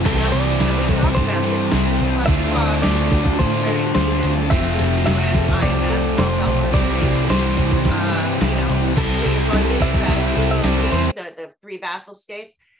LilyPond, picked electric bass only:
\new Staff \with { instrumentName = "Picked electric bass" } { \clef bass \time 4/4 \key c \major \tempo 4 = 108 c,8 c,8 c,8 c,8 g,4 c,8 c,8 | d,8 d,8 d,8 d,8 a,4 d,8 d,8 | f,,8 f,,8 f,,8 f,,8 c,4 f,,8 b,,8 | c,8 c,8 c,8 c,8 g,4 c,8 c,8 |
c,8 c,8 c,8 c,8 c,8 c,8 c,8 e,8 | }